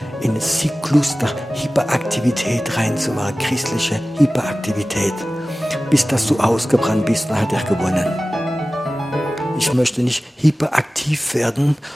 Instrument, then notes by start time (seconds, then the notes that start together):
grand piano
Already playing: B4
0.00 B2
0.12 C#3 C#5
0.28 D#3 B4
0.42 E3 E4 G#4 C#5
0.68 D#3 D#5
0.95 C#3 E5
1.10 F#5
1.22 B2 G#4 C#5 E5
1.36 C#5
1.50 C#3 D#5
1.78 E3 C#5
1.92 B4
2.04 G#3 F#4 G#4 C5
2.31 F#3 C#5
2.45 D#5
2.58 E3 C#5
2.71 C5
2.84 D#3 C4 D#4 G#4
3.10 C#3 F#4
3.36 C3 A4
3.51 G#4
3.64 E3 E4 G#4 B4
3.91 C#5
4.17 D#5
4.30 E5
4.43 F#3 D#5
4.69 G#3 C#5
4.95 F#3 B4
5.09 A4
5.20 E3 B4
5.47 D#3 C#5
5.62 D#5
5.73 C#3 C#5
5.86 B4
5.99 B2
6.12 A2
6.25 G#2
6.37 A2
6.50 B2
6.64 C#3
6.77 E3 E4 G#4 C#5
7.03 D#3 D#5
7.29 C#3 E5
7.43 A5
7.53 B2 G#5
7.67 E5
7.79 D#3 F#5
7.92 D#5
8.05 F#3 E5
8.19 F#5
8.33 E3 D5 E5 G#5
8.47 E5
8.59 D3 F#5
8.73 D5
8.85 C#3 E5
8.99 G#5
9.12 D3 E4 G#4 B4
9.26 G#4
9.38 E3 A4
9.67 D3 B4